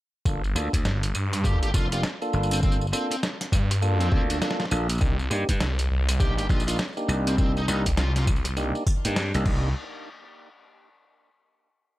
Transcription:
0.25 detuned saw bass G1, tonewheel organ A#3 D4 F4 A4, kick, tambourine
0.44 tambourine
0.55 slap bass D2, tonewheel organ A#3 D4 F4 A4, cross-stick, tambourine
0.73 slap bass D2, kick, closed hi-hat, tambourine
0.85 detuned saw bass G1, snare, tambourine
1.03 closed hi-hat, tambourine
1.15 detuned saw bass G2, tambourine
1.33 cross-stick, closed hi-hat, tambourine
1.44 tonewheel organ A#3 D4 F4 A4, lead electric guitar G4, kick, tambourine
1.63 lead electric guitar G4, closed hi-hat
1.74 slap bass F1, tonewheel organ A#3 D4 F4 A4, lead electric guitar F4, kick, tambourine
1.92 tonewheel organ A#3 D4 F4 G4, lead electric guitar F4, closed hi-hat, tambourine
2.03 snare, tambourine
2.22 tonewheel organ A#3 D4 F4 A4, tambourine
2.33 slap bass G1, tambourine
2.43 tambourine
2.51 lead electric guitar C4, closed hi-hat, tambourine
2.53 tambourine
2.63 tonewheel organ A#3 D4 F4 A4, lead electric guitar C4, kick, tambourine
2.72 tambourine
2.81 tambourine
2.87 tambourine
2.93 tonewheel organ A#3 D4 F4 A4, lead electric guitar C4, cross-stick, tambourine
3.11 lead electric guitar C4, closed hi-hat
3.23 snare, tambourine
3.41 snare, closed hi-hat, tambourine
3.52 detuned saw bass G2, kick, tambourine
3.71 cross-stick, closed hi-hat, tambourine
3.82 tonewheel organ A#3 D4 F4 A4, tambourine
4.00 lead electric guitar C4, closed hi-hat, tambourine
4.12 slap bass D2, tonewheel organ A#3 D4 F4 A4, kick
4.30 lead electric guitar D4, closed hi-hat, tambourine
4.41 tonewheel organ A#3 D4 F4 A4, lead electric guitar D4, snare, tambourine
4.51 snare
4.60 snare, tambourine
4.65 snare
4.71 slap bass A#1, tonewheel organ A#3 D4 F4 A4, tambourine
4.89 closed hi-hat, tambourine
4.93 tambourine
4.95 tambourine
4.98 tonewheel organ A#3 D4 D#4 G4, kick, tambourine
5.01 detuned saw bass C2, tambourine
5.19 tambourine
5.31 slap bass G2, tonewheel organ A#3 D4 D#4 G4, cross-stick, tambourine
5.49 slap bass G2, kick, closed hi-hat, tambourine
5.60 detuned saw bass C2, snare, tambourine
5.79 closed hi-hat, tambourine
5.91 detuned saw bass C2
6.09 cross-stick, closed hi-hat, tambourine
6.20 tonewheel organ A#3 D4 D#4 G4, lead electric guitar G4, kick, tambourine
6.38 lead electric guitar G4, closed hi-hat, tambourine
6.49 slap bass A#1, tonewheel organ A#3 D4 D#4 G4, lead electric guitar F4, kick, tambourine
6.60 tambourine
6.67 tonewheel organ A#3 D4 D#4 F4, lead electric guitar F4, closed hi-hat, tambourine
6.71 tambourine
6.73 tambourine
6.76 snare, tambourine
6.79 tambourine
6.84 tambourine
6.93 tambourine
6.97 tonewheel organ A#3 D4 D#4 G4, tambourine
7.08 slap bass C2, tambourine
7.27 lead electric guitar C4, closed hi-hat, tambourine
7.38 tonewheel organ A#3 D4 D#4 G4, lead electric guitar C4, kick, tambourine
7.57 lead electric guitar D#4, tambourine
7.68 slap bass C2, tonewheel organ A#3 D4 D#4 G4, lead electric guitar D#4, cross-stick, tambourine
7.86 detuned saw bass C2, kick, closed hi-hat, tambourine
7.97 lead electric guitar F4, snare, tambourine
8.16 lead electric guitar F4, snare, closed hi-hat, tambourine
8.21 tambourine
8.27 kick, tambourine
8.36 tambourine
8.45 cross-stick, closed hi-hat, tambourine
8.57 tonewheel organ A#3 D4 D#4 G4, tambourine
8.75 tambourine
8.87 kick, tambourine
9.05 slap bass G2, tonewheel organ A#3 D4 D#4 G4, closed hi-hat, tambourine
9.16 snare, tambourine
9.34 slap bass C2, tonewheel organ A#3 D4 D#4 G4, closed hi-hat, tambourine
9.46 detuned saw bass C2, tonewheel organ A#3 D4 D#4 G4, kick, crash

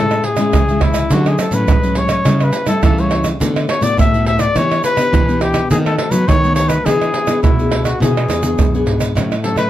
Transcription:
Already playing: nylon-string guitar A2 G#3 C#4 E4, trumpet A4
0.11 pandeiro, tamborim, shaker
0.24 trumpet G#4, pandeiro
0.37 nylon-string guitar G#3 C#4 E4, pandeiro, tamborim, shaker
0.53 nylon-string guitar C#3 E3, pandeiro, tamborim, shaker, surdo
0.69 nylon-string guitar G#3 C#4 E4, pandeiro, shaker
0.81 trumpet E4, pandeiro, tamborim, surdo
0.94 pandeiro, tamborim, shaker
1.11 nylon-string guitar D3 F#3 A3 C#4, trumpet F#4, pandeiro, shaker, surdo
1.26 trumpet G#4, pandeiro, tamborim, shaker
1.39 trumpet A4, pandeiro, tamborim, shaker
1.51 nylon-string guitar A2 F#3 A3 C#4, trumpet B4, pandeiro, shaker
1.68 nylon-string guitar A2 G#3, pandeiro, tamborim, shaker, surdo
1.83 nylon-string guitar F#3 C#4, pandeiro, shaker
1.95 trumpet C#5, pandeiro
2.09 trumpet C#5, pandeiro, tamborim, shaker
2.25 nylon-string guitar C#3 G3 A3 E4, pandeiro, tamborim, shaker, surdo
2.40 trumpet B4, pandeiro, tamborim, shaker
2.53 pandeiro, shaker
2.67 nylon-string guitar G3 A3 E4, trumpet A4, pandeiro, tamborim, shaker
2.83 nylon-string guitar C#3 E3, trumpet A4, pandeiro, tamborim, shaker, surdo
2.98 nylon-string guitar G3 A3 E4, trumpet C#5, pandeiro, shaker
3.11 pandeiro, tamborim
3.24 pandeiro, tamborim, shaker
3.40 nylon-string guitar D3 A3 B3 F#4, pandeiro, shaker, surdo
3.56 pandeiro, tamborim, shaker
3.69 trumpet C#5, pandeiro, tamborim
3.81 nylon-string guitar A2 A3 B3 F#4, trumpet D5, pandeiro, shaker
3.98 nylon-string guitar A2, trumpet E5, pandeiro, tamborim, shaker, surdo
4.13 nylon-string guitar A3 B3 F#4, pandeiro, shaker
4.26 trumpet E5, pandeiro
4.39 trumpet D5, pandeiro, tamborim, shaker
4.56 nylon-string guitar E3 B3 D4 G4, trumpet C#5, pandeiro, tamborim, shaker, surdo
4.71 pandeiro, tamborim, shaker
4.84 trumpet B4, pandeiro, shaker
4.96 nylon-string guitar B3 D4 G4, pandeiro, tamborim, shaker
5.13 nylon-string guitar B2 E3, pandeiro, tamborim, shaker, surdo
5.28 nylon-string guitar B3 D4 G4, pandeiro, shaker
5.41 trumpet G4, pandeiro, tamborim
5.54 pandeiro, tamborim, shaker
5.71 nylon-string guitar D#3 A3 B3 F#4, trumpet G#4, pandeiro, shaker, surdo
5.86 trumpet A4, pandeiro, tamborim, shaker
5.98 trumpet A4, pandeiro, tamborim
6.11 nylon-string guitar F#3 A3 B3 F#4, trumpet B4, pandeiro, shaker
6.28 nylon-string guitar D#3, trumpet C#5, pandeiro, tamborim, shaker, surdo
6.44 nylon-string guitar A3 B3 F#4, pandeiro, shaker
6.55 trumpet C#5, pandeiro, shaker
6.68 trumpet B4, pandeiro, tamborim, shaker
6.85 nylon-string guitar E3 B3 D4 G#4, trumpet G#4, pandeiro, tamborim, shaker, surdo
7.02 pandeiro, tamborim, shaker
7.14 pandeiro
7.27 nylon-string guitar B3 D4 G#4, pandeiro, tamborim, shaker
7.43 nylon-string guitar B2, trumpet E4, pandeiro, tamborim, shaker, surdo
7.59 nylon-string guitar B3 D4 G#4, pandeiro, shaker
7.71 pandeiro, tamborim
7.85 trumpet F#4, pandeiro, tamborim, shaker
8.00 nylon-string guitar B2 E3 B3 D4 G#4, trumpet G#4, pandeiro, shaker, surdo
8.17 pandeiro, tamborim, shaker
8.28 nylon-string guitar E2, pandeiro, tamborim, shaker
8.42 nylon-string guitar B3 D4 G#4, pandeiro, shaker
8.58 nylon-string guitar F#2 B2, pandeiro, tamborim, shaker, surdo
8.74 nylon-string guitar B3 D4 G#4, pandeiro, shaker
8.86 nylon-string guitar G#2, pandeiro
9.00 pandeiro, tamborim, shaker
9.15 nylon-string guitar A2 F#3 C#4 E4, pandeiro, tamborim, shaker, surdo
9.32 pandeiro, tamborim, shaker
9.44 nylon-string guitar F#3 C#4 E4, trumpet A4, pandeiro
9.56 nylon-string guitar A3, trumpet B4, pandeiro, tamborim, shaker

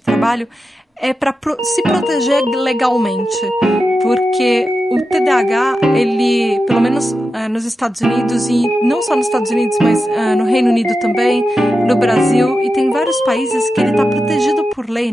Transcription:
0.08 hollow-body jazz guitar A#2 G#3 C#4 F4
1.59 tonewheel organ A#4
1.85 hollow-body jazz guitar G#2 F#3 C4 F4, tonewheel organ D#5
2.03 tonewheel organ A#4
2.31 tonewheel organ C5
2.47 tonewheel organ A#4
3.19 tonewheel organ A4
3.35 tonewheel organ A#4
3.62 hollow-body jazz guitar G#2 F#3 C4 F4, tonewheel organ G#4
3.80 tonewheel organ F#4
4.09 tonewheel organ F#4
4.67 tonewheel organ F#4
4.97 tonewheel organ D#4
5.11 tonewheel organ F#4
5.40 tonewheel organ G4
5.82 hollow-body jazz guitar D#3 C#4 G4 C5
6.71 hollow-body jazz guitar C3 A#3 E4 G4
8.03 hollow-body jazz guitar C3 A#3 E4 G4
8.64 tonewheel organ G#4
8.93 tonewheel organ A#4
9.08 tonewheel organ G#4
9.37 tonewheel organ A4
9.52 tonewheel organ G#4
9.80 hollow-body jazz guitar F3 C4 D#4 G#4
10.26 tonewheel organ F#4
10.70 tonewheel organ F4
10.85 tonewheel organ F4
11.14 tonewheel organ F#4
11.29 tonewheel organ G#4
11.57 hollow-body jazz guitar A#2 G#3 D4 G4
11.72 tonewheel organ F4
12.02 tonewheel organ F#4
12.16 hollow-body jazz guitar D#3 C#4 G4 C5
12.48 tonewheel organ G4
12.92 tonewheel organ A#4
13.07 tonewheel organ C5
13.37 tonewheel organ A#4
13.51 tonewheel organ A4
13.77 hollow-body jazz guitar A#2 G#3 D4, tonewheel organ F#4
13.94 tonewheel organ G#4

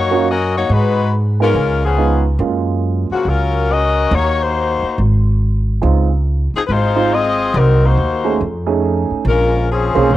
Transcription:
Already playing: upright bass F#2, saxophone section A#3 D#4 F#4 C#5
0.11 grand piano A#3 C#4 F4 F#4
0.30 saxophone section C#4 F#4 A#4 D#5
0.56 saxophone section A#3 D#4 F#4 C#5
0.69 upright bass G#2, saxophone section G#3 D#4 F#4 B4
1.40 grand piano G#3 B3 D#4 F4, saxophone section G#3 C#4 F4 A#4
1.54 upright bass C#2
1.84 saxophone section F3 B3 C#4 G#4
1.98 grand piano G#3 B3 D#4 F4
2.39 upright bass F#2, grand piano G#3 A#3 C#4 F4
3.10 saxophone section C#3 F3 A#3 F#4, muted upright bass stroke
3.25 upright bass C#2, saxophone section F#3 C#4 F4 A#4
3.72 saxophone section C#4 F#4 A#4 D#5
4.11 upright bass D#2, saxophone section A#3 D#4 F#4 C#5
4.42 saxophone section A#3 D#4 F#4 C5
4.83 muted upright bass stroke
4.98 upright bass G#1
5.82 upright bass C#2, grand piano G#3 C4 D#4 F4
6.54 saxophone section F3 C4 D#4 G#4, muted upright bass stroke
6.67 upright bass G#1, saxophone section B4
6.71 saxophone section G#3 D#4 F4 C5
6.95 grand piano G#3 C4 D#4 F4
7.13 saxophone section C4 F4 G#4 D#5
7.54 upright bass C2, saxophone section F#3 C4 D#4 A#4
7.85 saxophone section A#3 D#4 F#4 C5
7.97 upright bass D#2
8.24 grand piano A3 C#4 D#4 G#4
8.41 upright bass F2
8.67 grand piano A3 C#4 D#4 G#4
9.11 muted upright bass stroke
9.25 upright bass A#1, saxophone section G#3 C#4 F4 A#4
9.71 saxophone section F3 C4 C#4 G#4
9.95 upright bass B1, grand piano A#3 C#4 F4 G#4 C5
10.10 upright bass F1, saxophone section G#3 C#4 F4 C5

